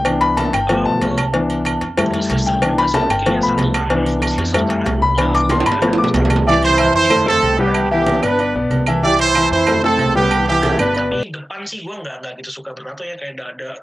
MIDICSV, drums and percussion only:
0, 0, Header, 1, 2, 480
1, 0, Start_track
1, 0, Key_signature, 0, "major"
1, 0, Tempo, 320513
1, 82, Time_signature, 4, 2, 24, 8
1, 16820, End_track
2, 0, Start_track
2, 0, Title_t, "Drums"
2, 73, Note_on_c, 9, 56, 99
2, 82, Note_on_c, 9, 63, 36
2, 83, Note_on_c, 9, 68, 109
2, 85, Note_on_c, 9, 75, 66
2, 223, Note_off_c, 9, 56, 0
2, 232, Note_off_c, 9, 63, 0
2, 233, Note_off_c, 9, 68, 0
2, 235, Note_off_c, 9, 75, 0
2, 314, Note_on_c, 9, 56, 73
2, 322, Note_on_c, 9, 63, 37
2, 464, Note_off_c, 9, 56, 0
2, 472, Note_off_c, 9, 63, 0
2, 558, Note_on_c, 9, 56, 74
2, 563, Note_on_c, 9, 63, 97
2, 570, Note_on_c, 9, 68, 93
2, 708, Note_off_c, 9, 56, 0
2, 713, Note_off_c, 9, 63, 0
2, 719, Note_off_c, 9, 68, 0
2, 798, Note_on_c, 9, 56, 70
2, 806, Note_on_c, 9, 63, 37
2, 808, Note_on_c, 9, 68, 112
2, 810, Note_on_c, 9, 75, 71
2, 948, Note_off_c, 9, 56, 0
2, 956, Note_off_c, 9, 63, 0
2, 958, Note_off_c, 9, 68, 0
2, 960, Note_off_c, 9, 75, 0
2, 1037, Note_on_c, 9, 56, 112
2, 1042, Note_on_c, 9, 63, 36
2, 1049, Note_on_c, 9, 68, 82
2, 1186, Note_off_c, 9, 56, 0
2, 1191, Note_off_c, 9, 63, 0
2, 1199, Note_off_c, 9, 68, 0
2, 1285, Note_on_c, 9, 63, 35
2, 1434, Note_off_c, 9, 63, 0
2, 1520, Note_on_c, 9, 56, 76
2, 1522, Note_on_c, 9, 63, 86
2, 1532, Note_on_c, 9, 66, 69
2, 1532, Note_on_c, 9, 68, 89
2, 1670, Note_off_c, 9, 56, 0
2, 1671, Note_off_c, 9, 63, 0
2, 1682, Note_off_c, 9, 66, 0
2, 1682, Note_off_c, 9, 68, 0
2, 1761, Note_on_c, 9, 68, 109
2, 1764, Note_on_c, 9, 56, 70
2, 1766, Note_on_c, 9, 63, 69
2, 1775, Note_on_c, 9, 75, 73
2, 1910, Note_off_c, 9, 68, 0
2, 1914, Note_off_c, 9, 56, 0
2, 1915, Note_off_c, 9, 63, 0
2, 1925, Note_off_c, 9, 75, 0
2, 2001, Note_on_c, 9, 56, 108
2, 2010, Note_on_c, 9, 63, 37
2, 2151, Note_off_c, 9, 56, 0
2, 2160, Note_off_c, 9, 63, 0
2, 2243, Note_on_c, 9, 68, 76
2, 2393, Note_off_c, 9, 68, 0
2, 2473, Note_on_c, 9, 56, 67
2, 2486, Note_on_c, 9, 63, 65
2, 2490, Note_on_c, 9, 68, 114
2, 2494, Note_on_c, 9, 75, 75
2, 2622, Note_off_c, 9, 56, 0
2, 2636, Note_off_c, 9, 63, 0
2, 2640, Note_off_c, 9, 68, 0
2, 2644, Note_off_c, 9, 75, 0
2, 2715, Note_on_c, 9, 56, 69
2, 2730, Note_on_c, 9, 63, 35
2, 2865, Note_off_c, 9, 56, 0
2, 2879, Note_off_c, 9, 63, 0
2, 2957, Note_on_c, 9, 56, 112
2, 2967, Note_on_c, 9, 63, 36
2, 2967, Note_on_c, 9, 64, 85
2, 2972, Note_on_c, 9, 68, 110
2, 2976, Note_on_c, 9, 75, 69
2, 3107, Note_off_c, 9, 56, 0
2, 3117, Note_off_c, 9, 63, 0
2, 3117, Note_off_c, 9, 64, 0
2, 3122, Note_off_c, 9, 68, 0
2, 3126, Note_off_c, 9, 75, 0
2, 3198, Note_on_c, 9, 56, 71
2, 3205, Note_on_c, 9, 63, 38
2, 3348, Note_off_c, 9, 56, 0
2, 3354, Note_off_c, 9, 63, 0
2, 3440, Note_on_c, 9, 56, 74
2, 3451, Note_on_c, 9, 63, 90
2, 3456, Note_on_c, 9, 68, 85
2, 3590, Note_off_c, 9, 56, 0
2, 3600, Note_off_c, 9, 63, 0
2, 3605, Note_off_c, 9, 68, 0
2, 3687, Note_on_c, 9, 63, 83
2, 3836, Note_off_c, 9, 63, 0
2, 3923, Note_on_c, 9, 56, 100
2, 3926, Note_on_c, 9, 63, 37
2, 3934, Note_on_c, 9, 75, 70
2, 3935, Note_on_c, 9, 68, 102
2, 4072, Note_off_c, 9, 56, 0
2, 4076, Note_off_c, 9, 63, 0
2, 4084, Note_off_c, 9, 75, 0
2, 4085, Note_off_c, 9, 68, 0
2, 4164, Note_on_c, 9, 63, 37
2, 4168, Note_on_c, 9, 56, 77
2, 4314, Note_off_c, 9, 63, 0
2, 4318, Note_off_c, 9, 56, 0
2, 4400, Note_on_c, 9, 63, 106
2, 4403, Note_on_c, 9, 68, 94
2, 4407, Note_on_c, 9, 56, 71
2, 4550, Note_off_c, 9, 63, 0
2, 4552, Note_off_c, 9, 68, 0
2, 4557, Note_off_c, 9, 56, 0
2, 4642, Note_on_c, 9, 63, 36
2, 4644, Note_on_c, 9, 68, 116
2, 4645, Note_on_c, 9, 56, 66
2, 4648, Note_on_c, 9, 75, 70
2, 4791, Note_off_c, 9, 63, 0
2, 4794, Note_off_c, 9, 68, 0
2, 4795, Note_off_c, 9, 56, 0
2, 4798, Note_off_c, 9, 75, 0
2, 4881, Note_on_c, 9, 68, 89
2, 4883, Note_on_c, 9, 63, 37
2, 4888, Note_on_c, 9, 56, 113
2, 5031, Note_off_c, 9, 68, 0
2, 5033, Note_off_c, 9, 63, 0
2, 5038, Note_off_c, 9, 56, 0
2, 5120, Note_on_c, 9, 63, 38
2, 5270, Note_off_c, 9, 63, 0
2, 5353, Note_on_c, 9, 63, 89
2, 5358, Note_on_c, 9, 66, 72
2, 5358, Note_on_c, 9, 68, 86
2, 5372, Note_on_c, 9, 56, 74
2, 5503, Note_off_c, 9, 63, 0
2, 5508, Note_off_c, 9, 66, 0
2, 5508, Note_off_c, 9, 68, 0
2, 5521, Note_off_c, 9, 56, 0
2, 5604, Note_on_c, 9, 68, 111
2, 5607, Note_on_c, 9, 75, 74
2, 5608, Note_on_c, 9, 56, 72
2, 5754, Note_off_c, 9, 68, 0
2, 5756, Note_off_c, 9, 75, 0
2, 5758, Note_off_c, 9, 56, 0
2, 5843, Note_on_c, 9, 56, 109
2, 5992, Note_off_c, 9, 56, 0
2, 6080, Note_on_c, 9, 63, 38
2, 6085, Note_on_c, 9, 68, 69
2, 6230, Note_off_c, 9, 63, 0
2, 6235, Note_off_c, 9, 68, 0
2, 6316, Note_on_c, 9, 63, 69
2, 6318, Note_on_c, 9, 56, 71
2, 6325, Note_on_c, 9, 75, 78
2, 6333, Note_on_c, 9, 68, 111
2, 6465, Note_off_c, 9, 63, 0
2, 6468, Note_off_c, 9, 56, 0
2, 6475, Note_off_c, 9, 75, 0
2, 6483, Note_off_c, 9, 68, 0
2, 6555, Note_on_c, 9, 63, 38
2, 6560, Note_on_c, 9, 56, 75
2, 6704, Note_off_c, 9, 63, 0
2, 6710, Note_off_c, 9, 56, 0
2, 6796, Note_on_c, 9, 63, 34
2, 6796, Note_on_c, 9, 64, 89
2, 6803, Note_on_c, 9, 68, 114
2, 6804, Note_on_c, 9, 56, 108
2, 6806, Note_on_c, 9, 75, 67
2, 6946, Note_off_c, 9, 63, 0
2, 6946, Note_off_c, 9, 64, 0
2, 6953, Note_off_c, 9, 68, 0
2, 6954, Note_off_c, 9, 56, 0
2, 6956, Note_off_c, 9, 75, 0
2, 7039, Note_on_c, 9, 56, 79
2, 7041, Note_on_c, 9, 63, 36
2, 7188, Note_off_c, 9, 56, 0
2, 7191, Note_off_c, 9, 63, 0
2, 7274, Note_on_c, 9, 63, 87
2, 7278, Note_on_c, 9, 66, 75
2, 7278, Note_on_c, 9, 68, 85
2, 7283, Note_on_c, 9, 56, 77
2, 7424, Note_off_c, 9, 63, 0
2, 7428, Note_off_c, 9, 66, 0
2, 7428, Note_off_c, 9, 68, 0
2, 7433, Note_off_c, 9, 56, 0
2, 7518, Note_on_c, 9, 63, 85
2, 7668, Note_off_c, 9, 63, 0
2, 7754, Note_on_c, 9, 63, 38
2, 7754, Note_on_c, 9, 68, 113
2, 7763, Note_on_c, 9, 56, 105
2, 7767, Note_on_c, 9, 75, 68
2, 7903, Note_off_c, 9, 68, 0
2, 7904, Note_off_c, 9, 63, 0
2, 7912, Note_off_c, 9, 56, 0
2, 7916, Note_off_c, 9, 75, 0
2, 7991, Note_on_c, 9, 63, 39
2, 8008, Note_on_c, 9, 56, 74
2, 8140, Note_off_c, 9, 63, 0
2, 8158, Note_off_c, 9, 56, 0
2, 8227, Note_on_c, 9, 63, 106
2, 8234, Note_on_c, 9, 65, 84
2, 8234, Note_on_c, 9, 68, 94
2, 8238, Note_on_c, 9, 56, 70
2, 8377, Note_off_c, 9, 63, 0
2, 8383, Note_off_c, 9, 65, 0
2, 8383, Note_off_c, 9, 68, 0
2, 8388, Note_off_c, 9, 56, 0
2, 8392, Note_on_c, 9, 65, 110
2, 8475, Note_on_c, 9, 63, 39
2, 8476, Note_on_c, 9, 56, 69
2, 8478, Note_on_c, 9, 75, 68
2, 8480, Note_on_c, 9, 68, 116
2, 8542, Note_off_c, 9, 65, 0
2, 8561, Note_on_c, 9, 66, 76
2, 8625, Note_off_c, 9, 63, 0
2, 8626, Note_off_c, 9, 56, 0
2, 8628, Note_off_c, 9, 75, 0
2, 8629, Note_off_c, 9, 68, 0
2, 8711, Note_off_c, 9, 66, 0
2, 8714, Note_on_c, 9, 66, 88
2, 8714, Note_on_c, 9, 68, 82
2, 8719, Note_on_c, 9, 63, 34
2, 8721, Note_on_c, 9, 56, 105
2, 8863, Note_off_c, 9, 66, 0
2, 8863, Note_off_c, 9, 68, 0
2, 8868, Note_off_c, 9, 63, 0
2, 8871, Note_off_c, 9, 56, 0
2, 8882, Note_on_c, 9, 65, 88
2, 8959, Note_on_c, 9, 63, 36
2, 9031, Note_off_c, 9, 65, 0
2, 9043, Note_on_c, 9, 66, 104
2, 9109, Note_off_c, 9, 63, 0
2, 9192, Note_off_c, 9, 66, 0
2, 9195, Note_on_c, 9, 56, 80
2, 9198, Note_on_c, 9, 66, 88
2, 9198, Note_on_c, 9, 68, 90
2, 9199, Note_on_c, 9, 63, 80
2, 9345, Note_off_c, 9, 56, 0
2, 9347, Note_off_c, 9, 66, 0
2, 9347, Note_off_c, 9, 68, 0
2, 9349, Note_off_c, 9, 63, 0
2, 9360, Note_on_c, 9, 66, 88
2, 9435, Note_on_c, 9, 56, 68
2, 9438, Note_on_c, 9, 68, 103
2, 9440, Note_on_c, 9, 75, 73
2, 9443, Note_on_c, 9, 63, 71
2, 9510, Note_off_c, 9, 66, 0
2, 9526, Note_on_c, 9, 66, 97
2, 9584, Note_off_c, 9, 56, 0
2, 9588, Note_off_c, 9, 68, 0
2, 9589, Note_off_c, 9, 75, 0
2, 9593, Note_off_c, 9, 63, 0
2, 9675, Note_off_c, 9, 66, 0
2, 9687, Note_on_c, 9, 63, 39
2, 9836, Note_off_c, 9, 63, 0
2, 9921, Note_on_c, 9, 68, 71
2, 9926, Note_on_c, 9, 63, 38
2, 10071, Note_off_c, 9, 68, 0
2, 10076, Note_off_c, 9, 63, 0
2, 10149, Note_on_c, 9, 68, 113
2, 10156, Note_on_c, 9, 75, 77
2, 10162, Note_on_c, 9, 63, 71
2, 10299, Note_off_c, 9, 68, 0
2, 10306, Note_off_c, 9, 75, 0
2, 10312, Note_off_c, 9, 63, 0
2, 10402, Note_on_c, 9, 63, 38
2, 10552, Note_off_c, 9, 63, 0
2, 10635, Note_on_c, 9, 68, 108
2, 10644, Note_on_c, 9, 63, 37
2, 10644, Note_on_c, 9, 64, 88
2, 10644, Note_on_c, 9, 75, 71
2, 10785, Note_off_c, 9, 68, 0
2, 10794, Note_off_c, 9, 63, 0
2, 10794, Note_off_c, 9, 64, 0
2, 10794, Note_off_c, 9, 75, 0
2, 10883, Note_on_c, 9, 63, 37
2, 10883, Note_on_c, 9, 64, 77
2, 11033, Note_off_c, 9, 63, 0
2, 11033, Note_off_c, 9, 64, 0
2, 11117, Note_on_c, 9, 68, 90
2, 11120, Note_on_c, 9, 63, 81
2, 11266, Note_off_c, 9, 68, 0
2, 11270, Note_off_c, 9, 63, 0
2, 11366, Note_on_c, 9, 63, 84
2, 11516, Note_off_c, 9, 63, 0
2, 11597, Note_on_c, 9, 68, 109
2, 11602, Note_on_c, 9, 75, 71
2, 11610, Note_on_c, 9, 63, 39
2, 11747, Note_off_c, 9, 68, 0
2, 11752, Note_off_c, 9, 75, 0
2, 11760, Note_off_c, 9, 63, 0
2, 11848, Note_on_c, 9, 63, 38
2, 11997, Note_off_c, 9, 63, 0
2, 12078, Note_on_c, 9, 63, 108
2, 12079, Note_on_c, 9, 68, 90
2, 12227, Note_off_c, 9, 63, 0
2, 12229, Note_off_c, 9, 68, 0
2, 12322, Note_on_c, 9, 75, 66
2, 12328, Note_on_c, 9, 63, 36
2, 12330, Note_on_c, 9, 68, 110
2, 12471, Note_off_c, 9, 75, 0
2, 12478, Note_off_c, 9, 63, 0
2, 12480, Note_off_c, 9, 68, 0
2, 12561, Note_on_c, 9, 63, 38
2, 12563, Note_on_c, 9, 68, 89
2, 12711, Note_off_c, 9, 63, 0
2, 12713, Note_off_c, 9, 68, 0
2, 12795, Note_on_c, 9, 63, 37
2, 12945, Note_off_c, 9, 63, 0
2, 13036, Note_on_c, 9, 63, 87
2, 13042, Note_on_c, 9, 68, 88
2, 13186, Note_off_c, 9, 63, 0
2, 13192, Note_off_c, 9, 68, 0
2, 13275, Note_on_c, 9, 63, 77
2, 13276, Note_on_c, 9, 75, 78
2, 13282, Note_on_c, 9, 68, 110
2, 13424, Note_off_c, 9, 63, 0
2, 13426, Note_off_c, 9, 75, 0
2, 13431, Note_off_c, 9, 68, 0
2, 13519, Note_on_c, 9, 63, 39
2, 13669, Note_off_c, 9, 63, 0
2, 13759, Note_on_c, 9, 63, 36
2, 13762, Note_on_c, 9, 68, 76
2, 13908, Note_off_c, 9, 63, 0
2, 13911, Note_off_c, 9, 68, 0
2, 13994, Note_on_c, 9, 63, 68
2, 14005, Note_on_c, 9, 68, 112
2, 14006, Note_on_c, 9, 75, 78
2, 14144, Note_off_c, 9, 63, 0
2, 14155, Note_off_c, 9, 68, 0
2, 14156, Note_off_c, 9, 75, 0
2, 14245, Note_on_c, 9, 63, 36
2, 14394, Note_off_c, 9, 63, 0
2, 14476, Note_on_c, 9, 68, 108
2, 14482, Note_on_c, 9, 75, 67
2, 14483, Note_on_c, 9, 63, 37
2, 14483, Note_on_c, 9, 64, 91
2, 14625, Note_off_c, 9, 68, 0
2, 14632, Note_off_c, 9, 63, 0
2, 14632, Note_off_c, 9, 64, 0
2, 14632, Note_off_c, 9, 75, 0
2, 14724, Note_on_c, 9, 63, 37
2, 14874, Note_off_c, 9, 63, 0
2, 14960, Note_on_c, 9, 66, 75
2, 14960, Note_on_c, 9, 68, 84
2, 14966, Note_on_c, 9, 63, 86
2, 15110, Note_off_c, 9, 66, 0
2, 15110, Note_off_c, 9, 68, 0
2, 15116, Note_off_c, 9, 63, 0
2, 15203, Note_on_c, 9, 63, 87
2, 15352, Note_off_c, 9, 63, 0
2, 15439, Note_on_c, 9, 68, 114
2, 15442, Note_on_c, 9, 63, 36
2, 15447, Note_on_c, 9, 75, 68
2, 15589, Note_off_c, 9, 68, 0
2, 15592, Note_off_c, 9, 63, 0
2, 15596, Note_off_c, 9, 75, 0
2, 15688, Note_on_c, 9, 63, 37
2, 15838, Note_off_c, 9, 63, 0
2, 15915, Note_on_c, 9, 68, 89
2, 15922, Note_on_c, 9, 63, 100
2, 16065, Note_off_c, 9, 68, 0
2, 16071, Note_off_c, 9, 63, 0
2, 16159, Note_on_c, 9, 68, 114
2, 16164, Note_on_c, 9, 75, 73
2, 16171, Note_on_c, 9, 63, 39
2, 16309, Note_off_c, 9, 68, 0
2, 16313, Note_off_c, 9, 75, 0
2, 16321, Note_off_c, 9, 63, 0
2, 16391, Note_on_c, 9, 68, 84
2, 16407, Note_on_c, 9, 63, 38
2, 16540, Note_off_c, 9, 68, 0
2, 16556, Note_off_c, 9, 63, 0
2, 16646, Note_on_c, 9, 63, 37
2, 16795, Note_off_c, 9, 63, 0
2, 16820, End_track
0, 0, End_of_file